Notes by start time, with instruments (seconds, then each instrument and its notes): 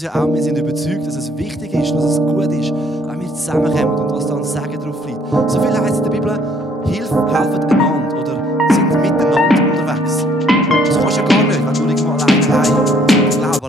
0.15 felt piano D#3 A#3, ambient pad D#3 C4 A#4
0.23 felt piano D4
0.55 shaker
0.77 shaker
0.99 shaker
1.21 shaker
1.44 shaker
1.66 shaker
1.74 felt piano D#3 A#3 D4
1.89 shaker
1.94 felt piano D#3
1.98 felt piano A#3 D4
2.34 shaker
2.56 shaker
2.78 shaker
3.01 shaker
3.23 shaker
3.46 shaker
3.53 felt piano D#3 A#3 D4
3.68 shaker
3.73 felt piano D3 G#3, ambient pad D3 A#3 G#4
3.81 felt piano C4
4.13 shaker
4.36 shaker
4.58 shaker
4.81 shaker
5.03 shaker
5.25 shaker
5.32 felt piano D3 G#3 C4
5.48 shaker
5.52 felt piano D3
5.56 felt piano G#3
5.60 felt piano C4
5.93 shaker
6.15 shaker
6.38 shaker
6.60 shaker
6.82 shaker
7.05 shaker
7.11 felt piano D3 G#3
7.15 felt piano C4
7.26 shaker
7.32 felt piano D#3 A#3, synth pluck G5
7.36 ambient pad D#3 C4 A#4, felt piano D4
7.71 snare, shaker
7.80 synth pluck A#5
7.94 shaker
8.16 shaker
8.38 shaker
8.60 synth pluck A#5, shaker
8.70 snare
8.83 shaker
8.90 felt piano D#3 A#3
8.94 felt piano D4
9.05 shaker
9.11 felt piano D#3
9.15 felt piano A#3
9.19 felt piano D4
9.37 synth pluck A#5
9.51 snare, shaker
9.73 shaker
9.96 shaker
10.18 shaker
10.41 shaker
10.49 synth pluck C6, snare
10.63 shaker
10.70 felt piano D#3 A#3 D4, synth pluck C6
10.85 shaker
10.90 felt piano D3, ambient pad D3 A#3 G#4
10.94 felt piano G#3 C4
11.30 snare, shaker
11.53 shaker
11.75 shaker
11.97 shaker
12.19 shaker
12.28 snare
12.42 shaker
12.48 felt piano D3 G#3 C4
12.64 shaker
12.68 felt piano D3
12.73 felt piano G#3 C4
12.86 shaker
13.09 snare, shaker
13.31 shaker
13.53 shaker